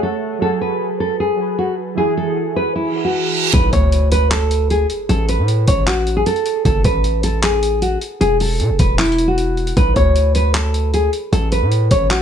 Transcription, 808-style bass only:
3.54 3.72 B1 loud
3.73 4.86 D2 loud
5.09 5.40 A1 loud
5.39 5.66 A2 loud
5.68 6.24 A1 loud
6.65 6.84 F#1 loud
6.85 7.98 A1 loud
8.21 8.62 E1 loud
8.60 8.71 B2 loud
8.70 8.79 E1 medium
8.79 9.73 E1 loud
9.77 9.96 B1 loud
9.96 11.09 D2 loud
11.33 11.63 A1 loud
11.62 11.90 A2 loud
11.91 12.22 A1 loud

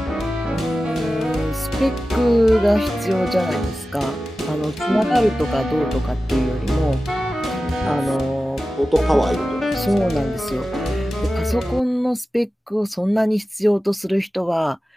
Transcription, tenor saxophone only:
0.09 0.22 D#4 medium
0.21 0.46 E4 medium
0.48 0.63 C#4 medium
0.62 0.85 B3 medium
0.86 1.01 A#3 medium
0.99 1.25 A3 medium
1.24 1.39 B3 medium
1.37 2.12 C#4 medium
2.51 2.73 F4 medium
2.75 2.91 D4 medium
2.89 3.15 A#3 medium
3.14 3.64 B3 medium
4.80 5.02 F4 medium
5.04 5.19 D4 medium
5.18 5.43 A#3 medium
5.41 5.92 B3 medium
7.07 7.34 F#4 medium
7.32 7.49 D#4 medium
7.47 7.71 B3 medium
7.71 8.12 B3 medium
8.99 9.24 D#4 medium
9.22 9.38 B3 medium
9.36 9.60 C4 medium
9.61 9.76 D4 loud
9.74 9.98 B3 medium
9.99 10.15 A#3 medium
10.14 10.37 A3 medium
10.37 10.52 G#3 medium
10.51 10.77 F#3 medium
10.75 10.91 E3 medium
10.90 11.11 G3 medium
11.12 11.29 G#3 medium
11.27 11.52 A3 medium
11.51 11.67 F#3 medium
11.65 11.80 F3 medium

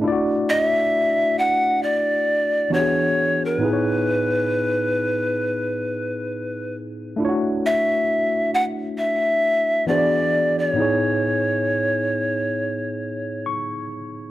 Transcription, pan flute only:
0.49 0.66 D#5 loud
0.66 1.40 E5 loud
1.39 1.84 F#5 loud
1.83 2.75 D5 loud
2.74 3.47 C#5 loud
3.45 3.59 A#4 medium
3.59 6.76 B4 medium
7.66 8.51 E5 loud
8.54 8.64 F#5 loud
8.98 9.89 E5 loud
9.88 10.60 D5 loud
10.59 13.46 C#5 medium

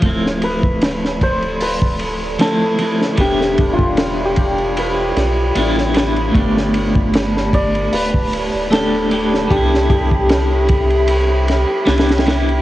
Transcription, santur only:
0.44 1.29 B4 loud
1.23 1.68 C5 loud
1.62 4.35 B4 loud
2.41 5.33 A4 medium
3.20 4.25 G4 medium
3.73 7.09 F4 medium
4.25 7.39 G4 medium
4.78 7.51 B4 medium
7.55 10.01 D5 loud
7.94 10.67 B4 medium
8.72 11.64 A4 medium
9.51 9.89 G4 medium
9.90 12.61 G4 medium

